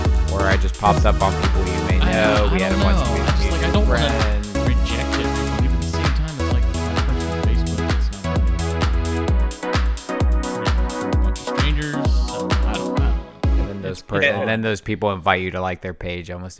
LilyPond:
<<
  \new Staff \with { instrumentName = "Supersaw synth" } { \time 4/4 \key cis \minor \tempo 4 = 130 <fis' a'>16 r8 <dis' fis' a'>16 r8. <dis' fis' dis''>8. <dis' fis' a'>8. <dis' fis' a'>8. | <cis' e' gis'>16 r8 <cis' e' gis'>16 r8. <cis' e' cis''>8. <cis' e' gis'>8. <cis' e' gis'>8. | e'16 r8 <cis' e' gis'>16 r8. <cis' e' cis''>8. <cis' e' gis'>8. <cis' e' gis'>8. | <b e' gis'>16 r8 <b e' gis'>16 r8. <b e' cis''>8. <b e' gis'>8. <b e' gis'>8. |
<b e' gis'>16 r8 <b e' gis'>16 r8. <b e' cis''>8. <b e' gis'>8. <b e' gis'>8. | <fis b cis' dis' b'>16 r8 <fis b cis' dis' b'>16 r8. <fis b cis' dis' dis''>8. <fis b cis' dis' b'>8. <fis b cis' dis' b'>8. | r8. <fis b cis' dis' b'>16 r8. <fis b cis' dis' dis''>8. <fis b cis' dis' b'>8. <fis b cis' dis' b'>8. | <cis' e' gis'>16 r8. <cis' e' gis'>8 r2 r8 | }
  \new Staff \with { instrumentName = "Analog synth bass" } { \clef bass \time 4/4 \key cis \minor dis,8. dis,16 r8. dis,8. dis,8. dis,8. | cis,8. cis,16 r8. cis,8. cis,8. cis,8. | cis,8. cis,16 r8. cis,8. cis,8. cis,8. | e,8. e,16 r8. e,8. e,8. e,8. |
e,8. e,16 r8. e,8. e,8. e,8. | r1 | r1 | cis,16 r8. cis,8 r2 r8 | }
  \new DrumStaff \with { instrumentName = "Drums" } \drummode { \time 4/4 <hh bd>16 hh16 hho16 hh16 <hc hh bd>16 hh16 hho16 hh16 <hh bd>16 hh16 hho16 hh16 <hc hh bd>16 hh16 hho16 hh16 | <hh bd>16 hh16 hho16 hh16 <hc hh bd>16 hh16 hho16 hh16 <hh bd>16 hh16 hho16 hh16 <hc hh bd>16 hh16 hho16 hh16 | <hh bd>16 hh16 hho16 <hc hh>16 <hc hh bd>16 hh16 hho16 hh16 <hh bd>16 hh16 hho16 hh16 <hc hh>16 hh16 hho16 hh16 | <hh bd>16 hh16 hho16 hh16 <hc hh bd>16 hh16 hho16 hh16 <hh bd>16 hh16 hho16 hh16 <hc hh bd>16 hh16 hho16 hh16 |
<hh bd>16 hh16 hho16 hh16 <hc hh bd>16 hh16 hho16 hh16 <hh bd>16 hh16 hho16 hh16 <hc hh bd>16 hh16 hho16 hh16 | <hh bd>16 hh16 hho16 hh16 <hc hh bd>16 hh16 hho16 hh16 <hh bd>16 hh16 hho16 hh16 <hc hh bd>16 hh16 hho16 hh16 | <hh bd>16 hh16 hho16 hh16 <hc hh bd>16 hh16 hho16 hh16 <hh bd>16 hh16 hho16 hh16 <hc hh bd>16 hh16 hho16 hh16 | bd4 bd4 r4 r4 | }
>>